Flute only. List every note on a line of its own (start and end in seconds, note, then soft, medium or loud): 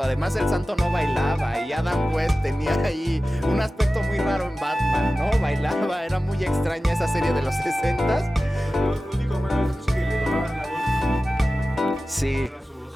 0.79 1.35 A5 loud
1.38 1.44 G5 medium
1.55 1.63 F5 medium
1.93 2.64 G5 medium
3.82 4.37 E5 medium
4.41 4.47 G5 medium
4.56 5.17 A5 loud
5.16 5.33 G5 medium
5.32 5.92 E5 medium
6.85 7.47 A5 loud
7.46 8.01 G5 loud
8.00 8.40 F5 medium
8.38 8.97 D5 medium
9.89 10.51 E5 medium
10.49 10.66 G5 medium
10.64 11.24 A5 loud
11.25 11.44 G5 medium
11.42 12.01 E5 medium